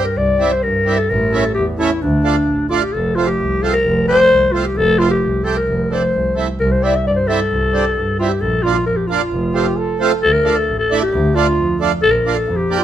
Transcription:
0.04 0.19 A#4 medium
0.16 0.44 C2 medium
0.16 0.54 D5 loud
0.38 0.51 G3 medium
0.38 0.51 C4 medium
0.38 0.52 E4 medium
0.52 0.65 C5 medium
0.63 0.92 G2 medium
0.63 1.00 A#4 medium
0.85 0.97 G3 medium
0.85 0.98 C4 medium
0.85 0.98 E4 medium
0.98 1.11 A4 medium
1.10 1.38 A1 loud
1.10 1.47 A#4 loud
1.32 1.43 A3 medium
1.32 1.44 C#4 medium
1.32 1.44 E4 medium
1.45 1.54 A4 medium
1.54 1.84 E2 medium
1.54 1.66 G4 medium
1.79 1.90 A3 medium
1.79 1.90 C#4 medium
1.79 2.03 E4 medium
1.79 1.91 E4 medium
2.01 2.30 D2 loud
2.01 2.69 D4 medium
2.23 2.35 A3 medium
2.23 2.36 D4 medium
2.23 2.36 F4 medium
2.48 2.75 A1 medium
2.69 2.82 A3 medium
2.69 2.82 D4 medium
2.69 2.83 F4 medium
2.82 2.94 G4 medium
2.92 3.22 F1 loud
2.92 3.17 A4 medium
3.15 3.28 A3 medium
3.15 3.28 C4 soft
3.15 3.29 F4 medium
3.27 3.64 G4 medium
3.40 3.68 C2 medium
3.62 3.74 A3 medium
3.62 3.74 C4 medium
3.62 3.74 F4 medium
3.62 3.72 A4 medium
3.73 4.05 A#4 medium
3.85 4.13 F1 loud
4.07 4.19 A3 medium
4.07 4.19 C4 medium
4.07 4.20 G4 medium
4.07 4.54 C5 loud
4.32 4.59 C2 medium
4.52 4.65 A3 medium
4.52 4.65 C4 medium
4.52 4.67 F4 medium
4.52 4.66 F4 medium
4.65 4.79 G4 medium
4.76 5.04 F1 loud
4.76 5.00 A4 loud
4.99 5.11 A3 medium
4.99 5.11 C4 medium
4.99 5.10 F4 loud
4.99 5.11 F4 medium
5.10 5.46 G4 medium
5.24 5.51 C2 medium
5.43 5.56 A3 medium
5.43 5.56 C4 medium
5.43 5.57 G4 medium
5.43 5.56 A4 medium
5.56 5.95 A#4 medium
5.68 5.96 F1 medium
5.90 6.02 A3 medium
5.90 6.03 C4 medium
5.90 6.03 D4 medium
5.90 6.38 C5 medium
6.14 6.42 C2 medium
6.35 6.47 A3 medium
6.35 6.48 C4 medium
6.35 6.48 E4 medium
6.60 6.87 C2 loud
6.60 6.73 A#4 loud
6.71 6.85 C5 medium
6.81 6.93 G3 soft
6.81 6.94 C4 medium
6.81 6.94 E4 medium
6.81 6.97 D5 loud
6.95 7.06 E5 medium
7.05 7.32 G2 medium
7.05 7.13 D5 loud
7.13 7.29 C5 medium
7.13 7.17 D5 medium
7.27 7.40 G3 medium
7.27 7.40 C4 medium
7.27 7.40 E4 medium
7.27 8.19 A4 medium
7.51 7.78 C2 medium
7.73 7.85 G3 medium
7.73 7.85 C4 medium
7.73 7.85 D4 medium
7.96 8.24 G2 medium
8.19 8.31 G3 medium
8.19 8.31 C4 medium
8.19 8.32 E4 medium
8.19 8.31 F4 medium
8.29 8.43 G4 medium
8.41 8.68 A#1 loud
8.41 8.64 A4 loud
8.63 8.76 A#3 medium
8.63 8.77 D4 medium
8.63 8.74 F4 medium
8.63 8.77 F4 medium
8.74 8.86 F4 medium
8.86 9.14 F2 medium
8.86 8.98 A#4 medium
8.97 9.09 G4 medium
9.07 9.21 A#3 medium
9.07 9.22 D4 medium
9.07 9.99 F4 medium
9.07 9.22 F4 medium
9.32 9.59 F1 loud
9.54 9.66 A3 medium
9.54 9.66 C4 medium
9.54 9.67 F4 medium
9.54 9.79 G4 medium
9.78 10.23 A4 loud
9.99 10.11 A3 medium
9.99 10.12 C4 medium
9.99 10.12 F4 medium
10.21 10.50 D2 medium
10.21 10.34 A4 loud
10.33 10.57 A#4 loud
10.44 10.56 A3 medium
10.44 10.57 D4 medium
10.44 10.57 F4 medium
10.56 10.78 A4 medium
10.68 10.95 A1 medium
10.79 11.00 A4 medium
10.90 11.02 A3 medium
10.90 11.02 D4 medium
10.90 11.02 E4 medium
11.02 11.37 G4 medium
11.14 11.40 D2 loud
11.35 11.46 A3 medium
11.35 11.47 D4 medium
11.35 11.80 F4 medium
11.35 11.47 F4 medium
11.58 11.85 F2 medium
11.80 11.91 A3 medium
11.80 11.92 D4 medium
11.80 11.92 F4 medium
12.02 12.30 A#1 medium
12.02 12.13 A4 loud
12.11 12.36 A#4 loud
12.25 12.36 A#3 medium
12.25 12.37 D4 medium
12.25 12.37 F4 medium
12.35 12.58 A4 medium
12.48 12.74 F2 loud
12.56 12.80 G4 medium
12.70 12.81 A#3 medium
12.70 12.81 D4 medium
12.70 12.82 G4 medium
12.79 12.84 F4 medium

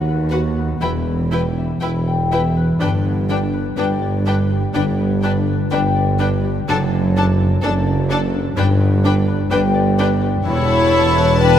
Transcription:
0.00 0.69 D#2 medium
0.00 0.70 D#2 medium
0.00 0.86 D#3 medium
0.00 0.56 B3 soft
0.00 0.32 F#4 medium
0.00 0.85 F#5 medium
0.08 2.55 B4 soft
0.31 0.40 F#4 medium
0.31 0.86 F#4 medium
0.31 0.39 B4 medium
0.31 0.39 F#5 medium
0.57 3.04 B3 medium
0.80 1.69 E1 medium
0.80 1.70 E1 medium
0.80 1.70 E2 medium
0.80 2.85 E3 medium
0.80 0.89 E4 medium
0.80 0.90 B4 medium
0.80 0.89 G5 medium
1.07 2.85 E4 soft
1.32 1.40 E4 medium
1.32 4.49 G4 soft
1.32 1.40 B4 medium
1.32 1.40 G5 medium
1.58 2.31 E5 soft
1.81 2.69 E1 medium
1.81 2.70 E2 medium
1.81 1.89 E4 medium
1.81 1.89 B4 medium
1.81 1.89 G5 medium
1.81 5.73 B5 medium
2.07 3.76 G5 medium
2.32 2.40 E4 medium
2.32 2.40 B4 medium
2.32 2.85 E5 medium
2.32 2.40 G5 medium
2.57 3.52 B4 medium
2.80 3.65 G1 medium
2.80 3.66 G1 medium
2.80 6.70 G2 medium
2.80 3.67 G2 medium
2.80 2.88 D4 medium
2.80 2.90 B4 medium
2.80 2.89 G5 medium
3.05 4.98 B3 soft
3.29 5.22 D4 medium
3.29 3.38 D4 medium
3.29 3.38 B4 soft
3.29 3.38 G5 medium
3.54 4.26 B4 medium
3.77 4.63 G1 medium
3.77 4.64 G2 medium
3.77 3.86 D4 medium
3.77 3.85 B4 medium
3.77 5.70 G5 medium
3.77 3.86 G5 medium
4.02 5.94 D5 medium
4.26 4.34 D4 medium
4.26 4.35 B4 medium
4.26 5.46 B4 medium
4.26 4.34 G5 medium
4.51 6.43 G4 medium
4.73 5.59 G1 medium
4.73 5.60 G1 medium
4.73 5.60 G2 medium
4.73 6.73 D3 medium
4.73 4.83 D4 medium
4.73 4.83 B4 medium
4.73 4.82 G5 medium
5.00 6.73 B3 medium
5.22 7.15 D4 medium
5.22 5.32 D4 medium
5.22 5.32 B4 medium
5.22 5.30 G5 medium
5.47 6.18 B4 medium
5.70 6.57 G1 medium
5.70 6.58 G2 medium
5.70 5.80 D4 medium
5.70 5.79 B4 medium
5.70 6.73 G5 medium
5.70 5.79 G5 medium
5.95 7.86 D5 medium
6.19 6.27 D4 medium
6.19 6.73 B4 medium
6.19 6.28 B4 medium
6.19 6.28 G5 medium
6.44 6.73 G4 medium
6.68 7.52 F#1 medium
6.68 7.53 F#1 medium
6.68 8.61 F#2 medium
6.68 7.53 F#2 medium
6.68 6.77 D4 medium
6.68 6.76 A4 medium
6.68 6.77 A5 medium
6.93 8.61 A3 medium
7.16 8.33 D4 medium
7.16 7.26 D4 medium
7.16 7.25 A4 medium
7.16 7.25 A5 medium
7.40 8.09 A4 medium
7.62 8.46 F#1 medium
7.62 8.47 F#2 medium
7.62 7.72 D4 medium
7.62 7.71 A4 medium
7.62 7.71 A5 medium
7.62 8.61 A5 medium
7.87 9.73 D5 medium
8.10 8.18 D4 medium
8.10 8.61 A4 medium
8.10 8.19 A4 medium
8.10 8.18 A5 medium
8.34 9.03 D4 medium
8.57 9.40 G1 medium
8.57 10.49 G2 medium
8.57 9.40 G2 medium
8.57 8.65 D4 medium
8.57 8.66 B4 medium
8.57 8.66 G5 medium
8.81 10.67 B3 medium
9.04 9.12 D4 medium
9.04 10.49 D4 medium
9.04 9.13 B4 medium
9.04 9.13 G5 medium
9.28 9.97 B4 medium
9.50 10.34 G1 medium
9.50 10.34 G1 loud
9.50 10.35 G2 medium
9.50 9.59 D4 medium
9.50 9.59 B4 medium
9.50 9.59 G5 medium
9.50 11.39 G5 medium
9.74 10.49 D5 medium
9.98 10.07 D4 medium
9.98 11.15 B4 medium
9.98 10.07 B4 medium
9.98 10.07 G5 medium
10.21 11.58 G4 medium
10.45 11.58 E1 medium
10.45 11.58 E2 medium
10.45 11.36 E4 medium
10.45 11.37 C#5 medium
10.45 11.58 A5 medium
10.69 11.58 B3 medium
10.93 11.58 E4 medium
11.17 11.58 B4 medium
11.40 11.58 D4 medium
11.40 11.58 B4 medium
11.40 11.58 G5 medium

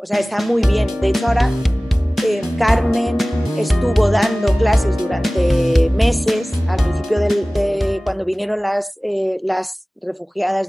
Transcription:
0.13 snare medium
0.38 snare medium
0.62 0.85 C2 loud
0.62 2.64 C4 medium
0.62 2.64 D#4 medium
0.62 2.64 A#4 medium
0.62 2.65 D5 medium
0.62 kick loud
0.62 closed hi-hat medium
0.88 closed hi-hat medium
1.02 1.12 C2 loud
1.14 snare loud
1.14 clap medium
1.14 closed hi-hat medium
1.27 1.38 C2 loud
1.40 1.62 C3 loud
1.40 kick medium
1.40 open hi-hat medium
1.65 1.87 C2 medium
1.65 kick loud
1.65 closed hi-hat loud
1.91 2.13 D#2 medium
1.91 kick loud
1.91 closed hi-hat medium
2.17 snare loud
2.17 clap medium
2.17 closed hi-hat loud
2.43 2.64 E2 medium
2.43 closed hi-hat medium
2.67 2.90 D#2 loud
2.67 3.68 C#4 medium
2.67 3.68 F4 medium
2.67 3.69 F#4 medium
2.67 3.69 D#5 medium
2.67 kick loud
2.67 closed hi-hat medium
2.94 closed hi-hat medium
3.07 3.17 D#2 medium
3.19 snare loud
3.19 clap medium
3.19 closed hi-hat medium
3.32 3.47 D#2 loud
3.45 3.67 D#3 loud
3.45 open hi-hat medium
3.69 3.92 F2 loud
3.69 4.71 G#3 medium
3.69 4.71 F4 medium
3.69 4.71 G4 medium
3.69 4.21 D#5 medium
3.69 kick loud
3.69 closed hi-hat medium
3.96 4.18 G2 medium
3.96 kick loud
3.96 closed hi-hat medium
4.22 4.46 D#5 medium
4.22 snare loud
4.22 clap medium
4.22 closed hi-hat loud
4.47 4.69 C#2 loud
4.47 4.71 A#5 medium
4.47 kick medium
4.47 closed hi-hat medium
4.72 4.95 C2 loud
4.72 6.74 C4 medium
4.72 6.74 D#4 medium
4.72 6.75 A#4 medium
4.72 6.75 D5 medium
4.72 kick medium
4.72 closed hi-hat medium
4.98 closed hi-hat medium
5.12 5.23 C2 loud
5.24 snare loud
5.24 clap medium
5.24 closed hi-hat loud
5.37 5.48 C2 loud
5.50 5.72 C3 loud
5.50 kick medium
5.50 open hi-hat medium
5.75 5.97 C2 medium
5.75 kick loud
5.75 closed hi-hat loud
6.01 6.23 D#2 medium
6.01 kick loud
6.01 closed hi-hat medium
6.28 snare loud
6.28 clap medium
6.28 closed hi-hat loud
6.52 6.74 E2 loud
6.52 closed hi-hat medium
6.78 7.00 D#2 loud
6.78 7.79 C#4 medium
6.78 7.79 F4 medium
6.78 7.79 F#4 medium
6.78 7.79 D#5 medium
6.78 kick medium
6.78 closed hi-hat medium
7.04 closed hi-hat medium
7.17 7.28 D#2 loud
7.30 snare loud
7.30 clap medium
7.30 closed hi-hat loud
7.43 7.53 D#2 medium
7.55 7.77 D#3 loud
7.55 kick medium
7.55 closed hi-hat medium
7.80 7.92 F2 loud
7.80 8.81 G#3 medium
7.80 8.81 F4 medium
7.80 8.82 G4 medium
7.80 8.82 D#5 medium
7.80 kick loud
7.80 closed hi-hat medium
8.06 8.17 F3 loud
8.06 kick loud
8.06 closed hi-hat medium
8.19 8.30 F2 medium
8.32 8.43 F2 medium
8.32 snare loud
8.32 clap medium
8.32 closed hi-hat loud
8.45 8.56 D#2 loud
8.58 kick medium
8.58 open hi-hat medium
8.71 8.81 C2 medium

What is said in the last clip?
o sea, está muy bien. De hecho, ahora em, Carmen estuvo dando clases durante meses, al principio de cuando vinieron las, eh, las refugiadas